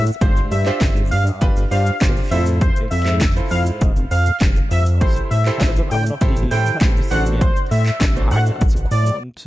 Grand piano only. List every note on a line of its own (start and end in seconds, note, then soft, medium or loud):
0.21 0.51 D4 medium
0.21 0.51 F4 medium
0.21 0.51 G4 medium
0.21 0.51 C5 loud
0.66 1.15 D4 medium
0.66 1.15 F4 medium
0.66 1.15 G4 medium
0.66 1.16 C5 loud
1.41 1.61 D4 loud
1.41 1.61 F4 medium
1.41 1.61 G4 medium
1.41 1.61 B4 loud
1.71 1.91 D4 medium
1.71 1.91 F4 medium
1.71 1.91 G4 medium
1.71 1.91 C5 medium
2.01 2.31 D4 medium
2.01 2.30 F4 medium
2.01 2.31 G4 medium
2.01 2.30 C5 loud
2.31 3.15 E4 medium
2.31 3.15 F4 medium
2.31 3.15 A4 medium
2.31 3.16 C5 loud
3.36 4.15 E4 medium
3.36 4.15 F4 medium
3.36 4.15 A4 medium
3.36 4.15 C5 medium
5.01 5.31 E4 medium
5.01 5.31 G4 medium
5.01 5.31 A4 medium
5.01 5.31 C5 medium
5.46 5.95 E4 medium
5.46 5.95 G4 medium
5.46 5.95 A4 medium
5.46 5.95 C5 loud
6.21 6.41 E4 loud
6.21 6.41 G4 loud
6.21 6.41 A4 medium
6.21 6.41 C5 loud
6.51 6.71 E4 medium
6.51 6.71 G4 medium
6.51 6.71 A4 medium
6.51 6.71 C5 medium
6.81 7.11 E4 medium
6.81 7.11 G4 medium
6.81 7.10 A4 medium
6.81 7.10 C5 loud
7.11 7.95 D4 medium
7.11 7.95 F#4 medium
7.11 7.95 A4 medium
7.11 7.95 C5 medium
8.16 8.95 D4 medium
8.16 8.95 F#4 medium
8.16 8.95 A4 medium
8.16 8.95 C5 medium